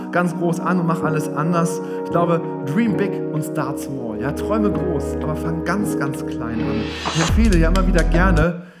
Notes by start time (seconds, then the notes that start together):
Already playing: F#3 C#4 D#4 A#4
0.14 closed hi-hat
0.60 closed hi-hat
0.75 closed hi-hat
1.02 D#3 C#4
1.06 F#4 A#4, closed hi-hat
1.52 closed hi-hat
1.98 closed hi-hat
2.10 D#3 C#4
2.15 F#4 A#4
2.44 closed hi-hat
2.60 closed hi-hat
2.87 D#3 C#4, closed hi-hat
2.92 F#4 A#4
3.37 closed hi-hat
3.60 D#2 B3 D#4 G#4
3.83 closed hi-hat
4.29 closed hi-hat
4.45 closed hi-hat
4.71 D#3 C#4, closed hi-hat
4.77 D#4 G#4
5.21 closed hi-hat
5.44 A#4
5.68 closed hi-hat
5.79 D#3 C#4
5.85 D#4 G#4
6.06 closed hi-hat
6.14 closed hi-hat
6.29 closed hi-hat
6.37 reverse cymbal
6.56 D#3 C#4
6.60 D#4 G#4, closed hi-hat
7.06 clap
7.22 clap
7.29 E1 D#3 G#3 B3, kick
7.45 closed hi-hat
7.53 closed hi-hat
7.76 finger snap
7.98 E1, closed hi-hat
8.14 low woodblock
8.21 G#1
8.37 closed hi-hat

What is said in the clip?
ganz groß an und mache alles anders. Ich glaube, dream big und start small. Ja, träume groß, aber fang ganz, ganz klein an. Ich empfehle ja immer wieder gerne,